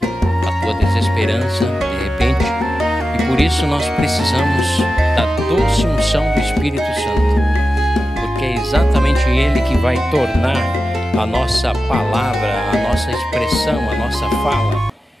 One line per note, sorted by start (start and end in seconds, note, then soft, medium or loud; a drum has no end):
0.00 0.17 A#1 medium
0.00 0.22 F3 medium
0.00 0.22 A#3 medium
0.00 0.42 A#4 medium
0.00 high bongo medium
0.00 high conga medium
0.00 claves medium
0.05 0.22 C#4 medium
0.05 0.21 F4 medium
0.22 0.78 F2 medium
0.22 0.42 A#3 soft
0.22 0.78 C#4 medium
0.22 0.42 C#4 soft
0.22 0.41 F4 soft
0.22 0.79 A#5 medium
0.22 high bongo soft
0.22 high conga medium
0.42 0.62 C#5 medium
0.42 muted steel-string acoustic guitar stroke medium
0.42 high bongo medium
0.42 high conga soft
0.62 0.81 A#3 soft
0.62 0.82 C#4 soft
0.62 0.81 F4 soft
0.62 1.01 F5 medium
0.62 high bongo soft
0.62 high conga soft
0.62 claves medium
0.81 1.75 F#2 medium
0.81 1.21 F3 medium
0.81 1.21 A#3 medium
0.81 1.01 C#4 medium
0.81 1.22 C#4 medium
0.81 1.22 F4 medium
0.81 1.01 A#5 loud
0.81 high bongo soft
0.81 low bongo medium
0.81 high conga medium
1.01 1.23 C#4 medium
1.01 1.23 A#5 medium
1.01 high bongo soft
1.01 high conga medium
1.21 1.41 C#3 medium
1.21 1.61 F#3 medium
1.21 1.41 F#3 medium
1.21 1.41 A#3 medium
1.21 1.41 C#4 medium
1.21 1.40 F#4 medium
1.21 1.63 C#5 medium
1.21 high bongo medium
1.21 high conga soft
1.21 claves medium
1.41 1.61 A#3 soft
1.41 1.61 C#4 soft
1.41 1.61 F#4 medium
1.41 1.80 A#4 medium
1.41 high conga soft
1.60 1.80 C#3 medium
1.60 1.81 F#3 medium
1.60 1.80 F#3 medium
1.60 1.81 A#3 medium
1.60 1.80 C#4 medium
1.60 1.79 F#4 medium
1.60 1.84 D#5 medium
1.60 high bongo medium
1.60 high conga medium
1.80 2.18 C#2 medium
1.80 2.40 F#3 medium
1.80 2.00 A#3 soft
1.80 2.20 C#4 medium
1.80 2.00 C#4 soft
1.80 2.00 F#4 soft
1.80 2.41 C#5 medium
1.80 high bongo soft
1.80 high conga soft
1.80 claves medium
2.00 muted steel-string acoustic guitar stroke medium
2.00 high bongo medium
2.00 high conga soft
2.20 2.39 C#2 medium
2.20 2.40 A#3 soft
2.20 2.40 C#4 soft
2.20 2.40 F#4 soft
2.20 2.40 F#4 medium
2.20 high bongo soft
2.20 high conga soft
2.40 3.33 D#2 medium
2.40 2.79 C#3 medium
2.40 2.79 F#3 medium
2.40 2.62 A#3 medium
2.40 2.79 A#3 medium
2.40 2.80 C#4 medium
2.40 2.80 F#4 medium
2.40 2.79 A#4 medium
2.40 2.63 F5 medium
2.40 high bongo soft
2.40 low bongo medium
2.40 high conga medium
2.40 claves medium
2.60 2.82 C4 medium
2.60 2.82 A5 medium
2.60 high bongo soft
2.60 high conga medium
2.79 2.99 D#3 medium
2.79 2.99 A#3 medium
2.79 3.19 D#4 medium
2.79 3.02 D#4 medium
2.79 2.99 D#4 medium
2.79 2.98 F#4 medium
2.79 3.02 A#5 loud
2.79 high bongo medium
2.99 3.40 A#3 medium
2.99 3.19 A#3 soft
2.99 3.19 D#4 soft
2.99 3.19 F#4 soft
2.99 3.42 F5 medium
2.99 high conga soft
3.19 3.39 D#3 medium
3.19 3.39 A#3 medium
3.19 3.38 D#4 medium
3.19 3.59 F#4 medium
3.19 3.37 F#4 medium
3.19 high bongo medium
3.19 high conga medium
3.19 claves medium
3.38 3.95 D#2 medium
3.38 3.79 A#3 medium
3.38 3.58 A#3 soft
3.38 3.58 D#4 soft
3.38 3.58 F#4 soft
3.38 3.79 F#5 medium
3.38 high bongo soft
3.38 high conga loud
3.59 3.79 A#4 medium
3.59 muted steel-string acoustic guitar stroke medium
3.59 high bongo medium
3.59 high conga soft
3.78 4.21 A#3 medium
3.78 3.98 A#3 soft
3.78 3.99 D#4 soft
3.78 3.98 F#4 soft
3.78 4.18 D#5 medium
3.78 4.22 F#5 medium
3.78 high bongo soft
3.78 high conga soft
3.78 claves medium
3.98 4.92 F2 medium
3.98 4.38 D#3 medium
3.98 4.38 A#3 medium
3.98 4.39 D#4 medium
3.98 4.39 F#4 medium
3.98 high bongo soft
3.98 low bongo medium
3.98 high conga medium
4.19 4.41 C#4 medium
4.19 4.58 A4 medium
4.19 4.41 A#5 medium
4.19 high bongo soft
4.19 high conga medium
4.38 4.58 C3 medium
4.38 4.58 F3 medium
4.38 4.58 A3 medium
4.38 4.79 C4 medium
4.38 4.58 C4 medium
4.38 4.57 F4 medium
4.38 4.78 A5 loud
4.38 high bongo medium
4.38 claves medium
4.58 4.78 A3 soft
4.58 4.78 C4 soft
4.58 4.78 F4 soft
4.58 4.97 C5 medium
4.58 high bongo medium
4.58 high conga soft
4.78 4.97 C3 medium
4.78 4.98 F3 medium
4.78 4.98 A3 medium
4.78 5.21 C4 medium
4.78 4.98 C4 medium
4.78 4.96 F4 medium
4.78 5.21 A5 loud
4.78 high bongo medium
4.78 high conga medium
4.97 5.53 D#2 medium
4.97 5.18 A3 soft
4.97 5.18 C4 soft
4.97 5.37 D#4 medium
4.97 5.17 F4 soft
4.97 high conga soft
4.97 claves medium
5.18 5.39 D#4 medium
5.18 5.39 C6 medium
5.18 muted steel-string acoustic guitar stroke soft
5.18 low bongo medium
5.18 high conga soft
5.37 5.57 G3 soft
5.37 5.58 C#4 soft
5.37 5.76 D#4 medium
5.37 5.57 G4 medium
5.37 5.57 G4 soft
5.37 5.58 C6 medium
5.37 low bongo medium
5.37 high conga soft
5.57 6.51 G#1 medium
5.57 5.96 D#3 medium
5.57 5.97 G3 medium
5.57 5.97 C#4 medium
5.57 5.98 G4 medium
5.57 5.96 A#4 medium
5.57 5.77 F5 medium
5.57 high conga medium
5.57 claves medium
5.78 6.20 D#5 medium
5.78 low bongo medium
5.78 high conga medium
5.97 6.17 D#3 medium
5.97 6.17 G#3 medium
5.97 6.17 C4 medium
5.97 6.36 D#4 medium
5.97 6.17 D#4 medium
5.97 6.16 G#4 medium
5.97 high bongo medium
5.97 high conga soft
6.17 6.37 C4 soft
6.17 6.37 D#4 soft
6.17 6.36 G#4 medium
6.17 6.55 F#5 loud
6.17 high conga soft
6.37 6.56 D#3 medium
6.37 6.57 G#3 medium
6.37 6.57 C4 medium
6.37 6.57 D#4 medium
6.37 6.76 G#4 medium
6.37 6.56 G#4 medium
6.37 high bongo medium
6.37 high conga medium
6.37 claves medium
6.57 7.12 D#2 medium
6.57 6.76 C4 soft
6.57 6.77 D#4 soft
6.57 6.76 G#4 soft
6.57 high bongo soft
6.57 high conga medium
6.77 6.97 D#4 medium
6.77 7.00 G#5 medium
6.77 muted steel-string acoustic guitar stroke medium
6.77 high bongo medium
6.77 high conga soft
6.96 7.17 C4 soft
6.96 7.16 D#4 soft
6.96 7.16 G#4 soft
6.96 7.36 G#4 medium
6.96 7.39 A#5 medium
6.96 high bongo soft
6.96 high conga soft
6.96 claves medium
7.16 8.10 C#2 medium
7.16 7.55 D#3 medium
7.16 7.55 G#3 medium
7.16 7.56 C4 medium
7.16 7.57 D#4 medium
7.16 7.57 G#4 medium
7.16 high bongo soft
7.16 low bongo medium
7.16 high conga medium
7.36 8.56 G#5 loud
7.36 high bongo soft
7.36 high conga medium
7.56 7.75 C#3 medium
7.56 7.75 G#3 medium
7.56 7.76 C#4 medium
7.56 7.76 F4 medium
7.56 7.75 G#4 medium
7.56 high bongo medium
7.56 high conga soft
7.56 claves medium
7.76 7.96 C#4 soft
7.76 7.96 F4 soft
7.76 7.95 G#4 soft
7.76 8.15 G#4 medium
7.76 high conga soft
7.96 8.15 C#3 medium
7.96 8.15 G#3 medium
7.96 8.16 C#4 medium
7.96 8.16 F4 medium
7.96 8.15 G#4 medium
7.96 high bongo medium
7.96 high conga medium
8.16 8.72 G#1 medium
8.16 8.36 C#4 soft
8.16 8.55 F4 medium
8.16 8.36 F4 soft
8.16 8.35 G#4 soft
8.16 high bongo soft
8.16 high conga soft
8.16 claves medium
8.36 muted steel-string acoustic guitar stroke medium
8.36 high bongo medium
8.36 high conga soft
8.56 8.75 C#4 soft
8.56 8.75 F4 soft
8.56 8.75 G#4 soft
8.56 8.95 G#4 medium
8.56 high bongo soft
8.56 high conga soft
8.75 9.69 C2 medium
8.75 9.14 G#3 medium
8.75 9.15 C#4 medium
8.75 9.15 F4 medium
8.75 9.15 G#4 medium
8.75 8.98 C#5 medium
8.75 high bongo soft
8.75 low bongo medium
8.75 high conga medium
8.75 claves medium
8.95 9.15 C5 medium
8.95 9.35 C5 medium
8.95 high bongo soft
8.95 high conga medium
9.15 9.34 C3 medium
9.15 9.34 E3 medium
9.15 9.35 G3 medium
9.15 9.54 C4 medium
9.15 9.35 C4 medium
9.15 9.34 E4 medium
9.15 high bongo medium
9.35 9.55 G3 soft
9.35 9.55 C4 soft
9.35 9.54 E4 soft
9.35 9.91 E5 medium
9.35 high conga soft
9.55 9.74 C3 medium
9.55 9.74 E3 medium
9.55 9.75 G3 medium
9.55 9.75 C4 medium
9.55 9.94 E4 medium
9.55 9.74 E4 medium
9.55 high bongo medium
9.55 high conga medium
9.55 claves medium
9.74 10.30 E2 medium
9.74 9.95 G3 soft
9.74 9.95 C4 soft
9.74 9.94 E4 soft
9.74 high bongo soft
9.74 high conga medium
9.95 10.15 C4 medium
9.95 10.13 F#5 loud
9.95 muted steel-string acoustic guitar stroke medium
9.95 high bongo medium
9.95 high conga soft
10.15 10.35 G3 soft
10.15 10.35 C4 soft
10.15 10.34 E4 medium
10.15 10.54 E4 medium
10.15 10.52 G5 medium
10.15 high bongo soft
10.15 high conga soft
10.15 claves medium
10.34 11.28 F2 medium
10.34 10.72 C3 medium
10.34 10.74 E3 medium
10.34 10.74 G3 medium
10.34 10.74 C4 medium
10.34 10.75 E4 medium
10.34 high bongo soft
10.34 low bongo medium
10.34 high conga medium
10.54 10.93 C4 medium
10.54 11.43 F5 medium
10.54 high bongo soft
10.54 high conga medium
10.74 10.93 C3 medium
10.74 10.94 F3 medium
10.74 10.94 A3 medium
10.74 10.94 C4 medium
10.74 10.93 F4 medium
10.74 high bongo medium
10.74 high conga soft
10.74 claves medium
10.94 11.13 A3 soft
10.94 11.14 C4 soft
10.94 11.13 F4 medium
10.94 11.33 A4 medium
10.94 high conga soft
11.13 11.33 C3 medium
11.13 11.33 F3 medium
11.13 11.33 A3 medium
11.13 11.33 C4 medium
11.13 11.32 F4 medium
11.13 high bongo medium
11.13 high conga medium
11.33 11.90 C2 medium
11.33 11.53 A3 soft
11.33 11.53 C4 soft
11.33 11.53 F4 soft
11.33 11.73 F4 medium
11.33 high bongo soft
11.33 high conga soft
11.33 claves medium
11.54 muted steel-string acoustic guitar stroke soft
11.54 high bongo medium
11.54 high conga soft
11.73 11.93 A3 soft
11.73 11.93 C4 soft
11.73 11.92 F4 soft
11.73 12.13 A4 medium
11.73 high bongo soft
11.73 high conga soft
11.93 12.87 G#1 medium
11.93 12.32 C3 medium
11.93 12.33 F3 medium
11.93 12.33 A3 medium
11.93 12.33 C4 medium
11.93 12.33 F4 medium
11.93 12.13 A5 medium
11.93 high bongo soft
11.93 low bongo medium
11.93 high conga medium
11.93 claves medium
12.13 12.33 C5 medium
12.13 12.57 F#5 medium
12.13 high bongo soft
12.13 high conga medium
12.33 12.52 G#3 medium
12.33 12.72 C4 medium
12.33 12.53 C4 medium
12.33 12.53 D#4 medium
12.33 12.51 A#4 medium
12.33 high bongo medium
12.33 high conga soft
12.52 12.71 C4 soft
12.52 12.73 D#4 soft
12.52 12.72 A#4 medium
12.52 13.16 G#5 medium
12.52 high conga soft
12.72 12.91 G#3 medium
12.72 12.92 C4 medium
12.72 13.12 D#4 medium
12.72 12.92 D#4 medium
12.72 12.90 A#4 medium
12.72 high bongo medium
12.72 high conga medium
12.72 claves medium
12.92 13.48 D#2 medium
12.92 13.12 C4 soft
12.92 13.12 D#4 soft
12.92 13.11 A#4 soft
12.92 high bongo soft
12.92 high conga medium
13.12 13.32 C4 medium
13.12 13.34 A#5 medium
13.12 muted steel-string acoustic guitar stroke medium
13.12 high bongo medium
13.12 high conga soft
13.32 13.51 C4 soft
13.32 13.71 D#4 medium
13.32 13.52 D#4 soft
13.32 13.52 A#4 medium
13.32 13.56 C6 medium
13.32 high bongo soft
13.32 high conga soft
13.32 claves medium
13.52 14.46 C#2 medium
13.52 13.91 G#3 medium
13.52 13.92 C4 medium
13.52 13.92 D#4 medium
13.52 13.92 A#4 medium
13.52 13.74 A#5 medium
13.52 high bongo soft
13.52 low bongo medium
13.52 high conga medium
13.72 14.16 G#5 medium
13.72 high bongo soft
13.72 high conga medium
13.92 14.11 C#3 medium
13.92 14.11 G#3 medium
13.92 14.12 C#4 medium
13.92 14.12 F4 medium
13.92 14.10 G#4 medium
13.92 high bongo medium
13.92 high conga soft
13.92 claves medium
14.12 14.31 C#4 soft
14.12 14.31 F4 medium
14.12 14.31 G#4 medium
14.12 14.51 G#4 medium
14.12 14.73 C6 loud
14.12 high conga soft
14.30 14.50 C#3 medium
14.30 14.51 G#3 medium
14.30 14.51 C#4 medium
14.30 14.51 F4 medium
14.30 14.50 G#4 medium
14.30 high bongo medium
14.30 high conga medium
14.51 14.90 G#1 medium
14.51 14.71 C#4 soft
14.51 14.90 F4 medium
14.51 14.71 F4 soft
14.51 14.70 G#4 soft
14.51 high bongo soft
14.51 high conga soft
14.51 claves medium
14.71 14.90 C#6 medium
14.71 muted steel-string acoustic guitar stroke medium
14.71 high bongo medium
14.71 high conga soft